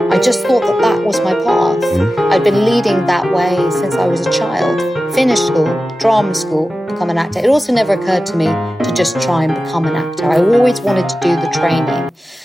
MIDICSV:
0, 0, Header, 1, 2, 480
1, 0, Start_track
1, 0, Key_signature, -4, "major"
1, 0, Tempo, 684932
1, 80, Time_signature, 4, 2, 24, 8
1, 1521, Tempo, 697674
1, 6321, Tempo, 683371
1, 8389, End_track
2, 0, Start_track
2, 0, Title_t, "Grand piano"
2, 0, Program_c, 0, 0
2, 0, Note_on_c, 0, 53, 66
2, 75, Note_off_c, 0, 53, 0
2, 78, Note_on_c, 0, 55, 75
2, 78, Note_on_c, 0, 70, 90
2, 226, Note_off_c, 0, 70, 0
2, 312, Note_on_c, 0, 72, 72
2, 431, Note_off_c, 0, 72, 0
2, 435, Note_on_c, 0, 68, 83
2, 543, Note_off_c, 0, 55, 0
2, 553, Note_off_c, 0, 68, 0
2, 555, Note_on_c, 0, 53, 66
2, 555, Note_on_c, 0, 70, 87
2, 705, Note_off_c, 0, 53, 0
2, 705, Note_off_c, 0, 70, 0
2, 795, Note_on_c, 0, 72, 77
2, 796, Note_on_c, 0, 52, 67
2, 913, Note_off_c, 0, 72, 0
2, 917, Note_on_c, 0, 70, 75
2, 945, Note_off_c, 0, 52, 0
2, 1034, Note_off_c, 0, 70, 0
2, 1037, Note_on_c, 0, 53, 73
2, 1039, Note_on_c, 0, 68, 86
2, 1188, Note_off_c, 0, 68, 0
2, 1278, Note_on_c, 0, 72, 83
2, 1396, Note_off_c, 0, 72, 0
2, 1401, Note_on_c, 0, 70, 69
2, 1506, Note_off_c, 0, 53, 0
2, 1518, Note_off_c, 0, 70, 0
2, 1523, Note_on_c, 0, 51, 71
2, 1524, Note_on_c, 0, 68, 81
2, 1639, Note_off_c, 0, 51, 0
2, 1645, Note_on_c, 0, 49, 67
2, 1760, Note_off_c, 0, 49, 0
2, 1768, Note_on_c, 0, 48, 69
2, 1883, Note_off_c, 0, 48, 0
2, 1892, Note_on_c, 0, 49, 64
2, 1992, Note_off_c, 0, 68, 0
2, 2002, Note_off_c, 0, 49, 0
2, 2012, Note_on_c, 0, 49, 69
2, 2013, Note_on_c, 0, 65, 69
2, 2160, Note_off_c, 0, 49, 0
2, 2160, Note_off_c, 0, 65, 0
2, 2251, Note_on_c, 0, 51, 58
2, 2251, Note_on_c, 0, 67, 64
2, 2365, Note_off_c, 0, 51, 0
2, 2370, Note_on_c, 0, 53, 66
2, 2398, Note_off_c, 0, 67, 0
2, 2484, Note_off_c, 0, 53, 0
2, 2487, Note_on_c, 0, 51, 62
2, 2488, Note_on_c, 0, 68, 68
2, 2601, Note_off_c, 0, 51, 0
2, 2604, Note_on_c, 0, 49, 59
2, 2634, Note_off_c, 0, 68, 0
2, 2718, Note_off_c, 0, 49, 0
2, 2722, Note_on_c, 0, 70, 69
2, 2723, Note_on_c, 0, 48, 63
2, 2838, Note_off_c, 0, 48, 0
2, 2845, Note_on_c, 0, 49, 59
2, 2869, Note_off_c, 0, 70, 0
2, 2958, Note_off_c, 0, 49, 0
2, 2959, Note_on_c, 0, 51, 64
2, 2959, Note_on_c, 0, 72, 80
2, 3106, Note_off_c, 0, 51, 0
2, 3107, Note_off_c, 0, 72, 0
2, 3195, Note_on_c, 0, 53, 66
2, 3197, Note_on_c, 0, 73, 82
2, 3313, Note_off_c, 0, 73, 0
2, 3318, Note_on_c, 0, 72, 76
2, 3343, Note_off_c, 0, 53, 0
2, 3433, Note_off_c, 0, 72, 0
2, 3436, Note_on_c, 0, 51, 63
2, 3437, Note_on_c, 0, 70, 73
2, 3552, Note_off_c, 0, 51, 0
2, 3558, Note_on_c, 0, 49, 62
2, 3585, Note_off_c, 0, 70, 0
2, 3674, Note_off_c, 0, 49, 0
2, 3677, Note_on_c, 0, 53, 67
2, 3679, Note_on_c, 0, 68, 72
2, 3794, Note_off_c, 0, 53, 0
2, 3798, Note_on_c, 0, 51, 59
2, 3828, Note_off_c, 0, 68, 0
2, 3915, Note_off_c, 0, 51, 0
2, 3921, Note_on_c, 0, 48, 69
2, 3921, Note_on_c, 0, 72, 57
2, 4069, Note_off_c, 0, 48, 0
2, 4160, Note_on_c, 0, 49, 56
2, 4275, Note_off_c, 0, 49, 0
2, 4281, Note_on_c, 0, 51, 65
2, 4395, Note_off_c, 0, 51, 0
2, 4399, Note_on_c, 0, 53, 54
2, 4548, Note_off_c, 0, 53, 0
2, 4637, Note_on_c, 0, 55, 52
2, 4755, Note_off_c, 0, 55, 0
2, 4758, Note_on_c, 0, 56, 59
2, 5345, Note_off_c, 0, 56, 0
2, 5360, Note_on_c, 0, 51, 54
2, 5478, Note_off_c, 0, 51, 0
2, 5482, Note_on_c, 0, 53, 54
2, 5579, Note_off_c, 0, 72, 0
2, 5601, Note_off_c, 0, 53, 0
2, 5606, Note_on_c, 0, 55, 57
2, 5723, Note_off_c, 0, 55, 0
2, 5725, Note_on_c, 0, 56, 49
2, 5842, Note_off_c, 0, 56, 0
2, 5846, Note_on_c, 0, 44, 73
2, 5846, Note_on_c, 0, 77, 64
2, 5994, Note_off_c, 0, 44, 0
2, 5994, Note_off_c, 0, 77, 0
2, 6080, Note_on_c, 0, 75, 61
2, 6083, Note_on_c, 0, 46, 69
2, 6198, Note_off_c, 0, 75, 0
2, 6205, Note_on_c, 0, 73, 64
2, 6230, Note_off_c, 0, 46, 0
2, 6320, Note_off_c, 0, 73, 0
2, 6322, Note_on_c, 0, 72, 57
2, 6323, Note_on_c, 0, 48, 72
2, 6472, Note_off_c, 0, 48, 0
2, 6472, Note_off_c, 0, 72, 0
2, 6560, Note_on_c, 0, 79, 57
2, 6561, Note_on_c, 0, 49, 72
2, 6711, Note_off_c, 0, 49, 0
2, 6806, Note_on_c, 0, 51, 73
2, 6954, Note_off_c, 0, 51, 0
2, 7049, Note_on_c, 0, 53, 73
2, 7164, Note_off_c, 0, 53, 0
2, 7167, Note_on_c, 0, 51, 69
2, 7262, Note_off_c, 0, 79, 0
2, 7283, Note_off_c, 0, 51, 0
2, 7291, Note_on_c, 0, 49, 69
2, 7292, Note_on_c, 0, 77, 60
2, 7439, Note_off_c, 0, 49, 0
2, 7440, Note_off_c, 0, 77, 0
2, 7530, Note_on_c, 0, 48, 74
2, 7533, Note_on_c, 0, 75, 66
2, 7647, Note_off_c, 0, 75, 0
2, 7652, Note_on_c, 0, 77, 49
2, 7679, Note_off_c, 0, 48, 0
2, 7767, Note_off_c, 0, 77, 0
2, 7773, Note_on_c, 0, 49, 76
2, 7774, Note_on_c, 0, 79, 60
2, 7827, Note_off_c, 0, 79, 0
2, 7827, Note_on_c, 0, 80, 57
2, 7882, Note_off_c, 0, 80, 0
2, 7886, Note_on_c, 0, 79, 61
2, 7919, Note_off_c, 0, 49, 0
2, 7938, Note_off_c, 0, 79, 0
2, 7942, Note_on_c, 0, 80, 53
2, 7993, Note_on_c, 0, 79, 53
2, 7994, Note_off_c, 0, 80, 0
2, 8007, Note_on_c, 0, 51, 77
2, 8045, Note_on_c, 0, 80, 55
2, 8047, Note_off_c, 0, 79, 0
2, 8099, Note_on_c, 0, 79, 61
2, 8101, Note_off_c, 0, 80, 0
2, 8122, Note_off_c, 0, 51, 0
2, 8122, Note_on_c, 0, 48, 75
2, 8238, Note_off_c, 0, 48, 0
2, 8238, Note_off_c, 0, 79, 0
2, 8238, Note_on_c, 0, 77, 62
2, 8239, Note_on_c, 0, 49, 74
2, 8387, Note_off_c, 0, 77, 0
2, 8388, Note_off_c, 0, 49, 0
2, 8389, End_track
0, 0, End_of_file